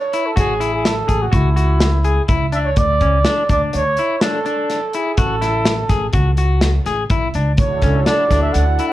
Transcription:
0.00 0.28 C#5 medium
0.13 0.30 E4 medium
0.13 closed hi-hat medium
0.26 0.38 A4 medium
0.36 1.01 A1 medium
0.36 0.53 F#4 medium
0.36 0.72 G#4 medium
0.36 kick medium
0.36 closed hi-hat medium
0.60 0.94 E4 medium
0.60 closed hi-hat medium
0.74 0.88 G#4 medium
0.85 1.23 A4 medium
0.85 snare medium
0.85 closed hi-hat medium
1.08 1.30 A1 medium
1.08 1.25 G#4 medium
1.08 kick medium
1.08 closed hi-hat medium
1.22 1.36 F#4 medium
1.32 2.18 C#2 medium
1.32 2.30 E4 medium
1.32 1.49 F#4 medium
1.32 kick medium
1.32 closed hi-hat medium
1.56 1.90 F#4 medium
1.56 closed hi-hat medium
1.81 snare loud
1.81 closed hi-hat medium
2.05 2.22 G#4 medium
2.05 closed hi-hat medium
2.29 2.72 C#2 medium
2.29 2.46 E4 medium
2.29 kick medium
2.29 closed hi-hat medium
2.53 2.70 D4 medium
2.53 2.59 E5 medium
2.53 closed hi-hat medium
2.65 2.79 C#5 medium
2.77 2.98 D2 medium
2.77 3.50 D5 loud
2.77 kick loud
2.77 closed hi-hat medium
3.01 3.23 C#2 medium
3.01 3.18 C#4 medium
3.01 kick medium
3.01 closed hi-hat soft
3.25 3.42 D4 medium
3.25 snare medium
3.25 closed hi-hat medium
3.49 3.71 D2 medium
3.49 3.83 D4 medium
3.49 3.62 D5 medium
3.49 kick medium
3.49 closed hi-hat medium
3.73 3.95 D2 medium
3.73 4.22 C#5 medium
3.73 closed hi-hat medium
3.97 4.15 E4 medium
3.97 closed hi-hat medium
4.21 4.39 D4 medium
4.21 4.97 A4 medium
4.21 snare loud
4.21 closed hi-hat medium
4.45 4.79 D4 medium
4.45 closed hi-hat soft
4.70 snare soft
4.70 closed hi-hat medium
4.93 5.11 E4 medium
4.93 5.21 G#4 medium
4.93 closed hi-hat medium
5.17 5.81 A1 medium
5.17 5.34 F#4 medium
5.17 6.15 A4 medium
5.17 kick loud
5.17 closed hi-hat medium
5.41 5.74 E4 medium
5.41 snare soft
5.41 closed hi-hat medium
5.65 snare loud
5.65 closed hi-hat medium
5.89 6.11 A1 medium
5.89 6.06 G#4 medium
5.89 kick medium
5.89 snare soft
5.89 closed hi-hat medium
6.13 6.77 C#2 medium
6.13 6.30 F#4 medium
6.13 kick medium
6.13 closed hi-hat medium
6.37 6.71 F#4 medium
6.37 closed hi-hat medium
6.61 snare medium
6.61 closed hi-hat medium
6.85 7.08 A1 medium
6.85 7.03 G#4 medium
6.85 snare soft
6.85 closed hi-hat soft
7.09 7.32 B1 medium
7.09 7.27 E4 medium
7.09 kick medium
7.09 closed hi-hat medium
7.34 7.56 C#2 medium
7.34 7.51 D4 medium
7.34 closed hi-hat soft
7.56 7.79 D2 medium
7.56 8.92 D4 medium
7.56 8.92 E4 medium
7.56 8.92 F#4 medium
7.56 8.92 A4 medium
7.56 8.08 C#5 medium
7.56 kick loud
7.56 closed hi-hat medium
7.82 8.03 C#2 medium
7.82 8.00 C#4 medium
7.82 kick medium
7.82 snare soft
7.82 closed hi-hat soft
8.06 8.23 D4 medium
8.06 8.43 D5 medium
8.06 snare medium
8.06 closed hi-hat medium
8.31 8.52 D2 medium
8.31 8.64 D4 medium
8.31 kick medium
8.31 snare soft
8.31 closed hi-hat medium
8.42 8.54 E5 medium
8.53 8.76 D2 medium
8.53 8.88 F#5 medium
8.53 closed hi-hat medium
8.79 8.92 E4 medium
8.79 closed hi-hat medium
8.88 8.92 F#5 medium

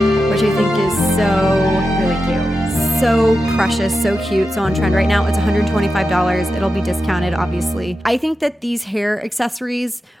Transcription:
0.00 0.93 D2 medium
0.00 0.93 D2 soft
0.00 0.93 D2 medium
0.00 1.00 A2 soft
0.00 0.17 A3 soft
0.00 2.73 A3 medium
0.00 0.58 G4 medium
0.00 0.57 C5 medium
0.00 0.16 D5 soft
0.00 0.98 F5 medium
0.16 0.81 A3 soft
0.16 0.36 C5 medium
0.35 0.56 D5 soft
0.55 0.95 F4 medium
0.55 0.97 C5 soft
0.55 0.76 F5 medium
0.77 0.97 A5 soft
0.96 2.70 F1 medium
0.96 2.70 F2 medium
0.96 2.07 D#4 medium
0.96 1.16 C5 medium
0.96 2.70 G5 medium
1.19 1.39 F5 soft
1.38 2.09 C3 soft
1.38 1.60 G5 soft
1.60 1.82 A5 soft
1.83 2.55 A3 soft
1.83 2.05 G5 soft
2.04 2.30 C4 medium
2.04 2.27 F5 soft
2.27 2.77 D4 medium
2.27 2.73 C5 soft
2.27 2.50 C5 soft
2.51 2.74 F5 soft
2.73 4.39 D#2 soft
2.73 4.62 D#2 soft
2.73 4.39 D#2 soft
2.73 3.58 A#3 soft
2.73 4.17 D#4 medium
2.73 2.95 D#5 soft
2.73 4.36 F5 soft
2.96 3.20 F5 soft
3.20 3.96 A#2 soft
3.20 3.43 A#5 soft
3.44 3.67 D#6 soft
3.67 4.46 A#3 soft
3.67 4.13 A#3 soft
3.67 3.91 A#5 soft
3.91 4.16 F5 soft
4.15 4.65 C4 soft
4.15 4.65 D#5 soft
4.15 4.41 D#5 soft
4.41 4.65 F5 soft
4.64 7.68 D#2 soft
4.64 7.69 D#2 soft
4.64 7.69 D#3 soft
4.64 7.69 A#3 soft
4.64 7.69 D#4 medium
4.64 7.69 D#5 soft
4.64 7.69 G5 soft
4.71 7.75 D#3 soft
4.78 7.82 A#3 soft
4.85 7.89 G4 soft
4.92 7.96 D#5 soft
4.99 8.03 G5 soft

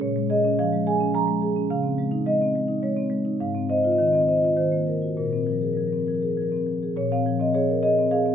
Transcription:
0.01 1.66 A#2 medium
0.01 0.29 C#5 medium
0.16 0.38 G#3 medium
0.30 0.52 G#4 medium
0.30 0.57 D#5 medium
0.44 0.67 C#4 medium
0.59 0.81 F3 medium
0.59 0.85 F5 medium
0.72 0.95 G#3 medium
0.87 1.09 G#4 medium
0.87 1.13 G#5 medium
1.00 1.22 C#4 medium
1.15 1.37 F3 medium
1.15 1.68 A#5 medium
1.27 1.50 G#3 medium
1.42 1.64 G#4 medium
1.56 1.70 C#4 soft
1.70 3.37 C#3 medium
1.70 2.25 F5 medium
1.83 2.06 C4 medium
1.98 2.21 G#3 medium
2.11 2.35 D#4 medium
2.26 2.50 G#3 soft
2.26 2.82 D#5 medium
2.42 2.65 C4 soft
2.55 2.79 G#3 soft
2.68 2.92 D#4 soft
2.83 3.06 G#3 medium
2.83 3.38 C#5 medium
2.97 3.20 C4 soft
3.10 3.34 G#3 medium
3.25 3.40 D#4 soft
3.40 4.53 G#2 medium
3.40 3.68 F5 medium
3.55 3.78 C4 medium
3.69 3.93 C5 medium
3.69 3.77 D#5 medium
3.77 3.84 D#5 medium
3.84 4.08 F4 soft
3.84 3.92 D#5 medium
3.92 4.00 D#5 medium
3.98 4.22 D#3 soft
3.98 4.07 D#5 medium
4.07 4.15 D#5 medium
4.12 4.36 C4 soft
4.12 4.22 D#5 medium
4.22 4.29 D#5 medium
4.27 4.51 C5 soft
4.27 4.37 D#5 medium
4.37 4.45 D#5 medium
4.41 4.56 F4 soft
4.41 4.53 D#5 medium
4.57 5.16 D#3 medium
4.57 5.15 C5 medium
4.72 4.96 A#3 soft
4.87 5.11 A#4 soft
5.02 5.18 F#4 soft
5.17 6.92 A#2 medium
5.17 5.24 A#4 medium
5.24 5.30 A#4 soft
5.30 5.57 C4 soft
5.30 5.38 A#4 soft
5.38 5.45 A#4 soft
5.45 5.71 F3 soft
5.45 5.52 A#4 soft
5.52 5.59 A#4 soft
5.59 5.86 G#4 soft
5.59 5.66 A#4 soft
5.66 5.73 A#4 soft
5.73 6.01 F3 soft
5.73 5.80 A#4 soft
5.80 5.87 A#4 soft
5.87 5.94 A#4 soft
5.93 6.16 C4 soft
5.93 6.00 A#4 soft
6.00 6.07 A#4 soft
6.07 6.31 F3 soft
6.07 6.14 A#4 soft
6.14 6.21 A#4 soft
6.21 6.46 G#4 soft
6.21 6.28 A#4 soft
6.28 6.35 A#4 soft
6.35 6.61 F3 soft
6.35 6.42 A#4 soft
6.42 6.50 A#4 soft
6.50 6.76 C4 soft
6.50 6.57 A#4 soft
6.57 6.63 A#4 soft
6.67 6.91 F3 soft
6.83 6.97 G#4 soft
6.96 8.34 A#2 medium
6.96 7.11 C#5 medium
7.12 7.35 C4 medium
7.12 7.39 F5 medium
7.26 7.49 F3 medium
7.40 7.63 C4 medium
7.40 7.55 D#5 medium
7.54 7.78 G#4 medium
7.54 7.82 C#5 medium
7.69 7.84 A#4 medium
7.83 8.06 G#4 medium
7.83 8.10 D#5 medium
7.99 8.21 C4 medium
8.11 8.34 G#4 medium
8.11 8.34 F5 medium
8.26 8.34 C4 medium

